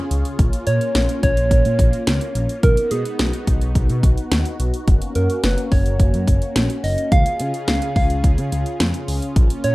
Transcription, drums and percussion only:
0.11 closed hi-hat medium
0.25 closed hi-hat medium
0.39 kick loud
0.39 closed hi-hat medium
0.53 closed hi-hat medium
0.67 closed hi-hat medium
0.81 closed hi-hat medium
0.95 snare loud
0.95 closed hi-hat medium
1.09 closed hi-hat medium
1.23 kick medium
1.23 closed hi-hat medium
1.37 closed hi-hat soft
1.51 kick medium
1.51 closed hi-hat medium
1.65 closed hi-hat soft
1.79 kick medium
1.79 closed hi-hat medium
1.93 closed hi-hat soft
2.07 snare loud
2.07 closed hi-hat medium
2.21 closed hi-hat soft
2.35 closed hi-hat medium
2.49 closed hi-hat medium
2.63 kick loud
2.63 closed hi-hat medium
2.77 closed hi-hat medium
2.91 closed hi-hat medium
3.05 closed hi-hat medium
3.19 snare loud
3.19 closed hi-hat medium
3.33 closed hi-hat medium
3.47 kick medium
3.47 closed hi-hat medium
3.61 closed hi-hat soft
3.75 kick medium
3.75 closed hi-hat medium
3.90 closed hi-hat soft
4.03 kick loud
4.03 closed hi-hat medium
4.18 closed hi-hat soft
4.32 snare loud
4.32 closed hi-hat medium
4.45 closed hi-hat soft
4.60 closed hi-hat medium
4.74 closed hi-hat medium
4.88 kick loud
4.88 closed hi-hat medium
5.02 closed hi-hat medium
5.15 closed hi-hat medium
5.30 closed hi-hat medium
5.43 snare loud
5.43 closed hi-hat medium
5.58 closed hi-hat medium
5.72 kick medium
5.72 open hi-hat medium
5.86 closed hi-hat soft
6.00 kick medium
6.00 closed hi-hat medium
6.14 closed hi-hat soft
6.28 kick loud
6.28 closed hi-hat medium
6.42 closed hi-hat soft
6.56 snare loud
6.56 closed hi-hat medium
6.70 closed hi-hat soft
6.84 open hi-hat medium
6.98 closed hi-hat medium
7.12 kick loud
7.12 closed hi-hat medium
7.26 closed hi-hat medium
7.40 closed hi-hat medium
7.54 closed hi-hat medium
7.68 snare loud
7.68 closed hi-hat medium
7.82 closed hi-hat medium
7.96 kick medium
7.96 open hi-hat medium
8.10 closed hi-hat soft
8.24 kick medium
8.24 closed hi-hat medium
8.38 closed hi-hat soft
8.52 closed hi-hat medium
8.66 closed hi-hat soft
8.80 snare loud
8.80 closed hi-hat medium
8.94 closed hi-hat medium
9.08 open hi-hat medium
9.22 closed hi-hat medium
9.36 kick loud
9.36 closed hi-hat medium
9.50 closed hi-hat medium
9.64 closed hi-hat medium

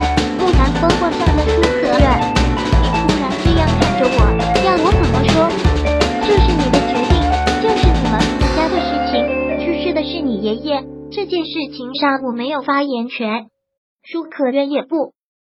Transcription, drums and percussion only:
0.02 snare soft
0.17 snare loud
0.17 hi-hat pedal medium
0.38 snare soft
0.46 snare soft
0.53 kick loud
0.53 snare soft
0.64 snare soft
0.75 snare soft
0.90 snare loud
0.90 hi-hat pedal medium
1.11 snare soft
1.19 snare soft
1.27 kick loud
1.27 snare soft
1.37 snare soft
1.48 snare soft
1.63 snare loud
1.63 hi-hat pedal medium
1.85 snare soft
1.92 snare soft
2.00 kick loud
2.00 snare soft
2.10 snare soft
2.21 snare soft
2.36 snare loud
2.36 hi-hat pedal medium
2.58 snare soft
2.65 snare soft
2.72 kick loud
2.72 snare soft
2.83 snare soft
2.94 snare soft
3.09 snare loud
3.09 hi-hat pedal medium
3.30 snare soft
3.38 snare soft
3.45 kick loud
3.45 snare soft
3.56 snare soft
3.67 snare soft
3.82 snare loud
3.82 hi-hat pedal medium
4.03 snare soft
4.11 snare soft
4.19 kick loud
4.19 snare soft
4.40 snare soft
4.55 snare loud
4.55 hi-hat pedal medium
4.77 snare soft
4.85 snare soft
4.92 kick loud
4.92 snare soft
5.03 snare soft
5.13 snare soft
5.28 snare loud
5.28 hi-hat pedal medium
5.50 snare soft
5.57 snare soft
5.65 kick loud
5.65 snare soft
5.75 snare soft
5.86 snare soft
6.01 snare loud
6.01 hi-hat pedal medium
6.22 snare soft
6.30 snare soft
6.37 kick loud
6.37 snare soft
6.48 snare soft
6.59 snare soft
6.73 snare loud
6.73 hi-hat pedal medium
6.95 snare soft
7.03 snare soft
7.10 kick loud
7.10 snare soft
7.21 snare soft
7.32 snare soft
7.47 snare loud
7.47 hi-hat pedal medium
7.68 snare soft
7.76 snare soft
7.83 kick loud
7.83 snare soft
7.94 snare soft
8.05 snare soft
8.20 snare medium
8.20 hi-hat pedal loud
8.41 kick loud
8.41 crash medium

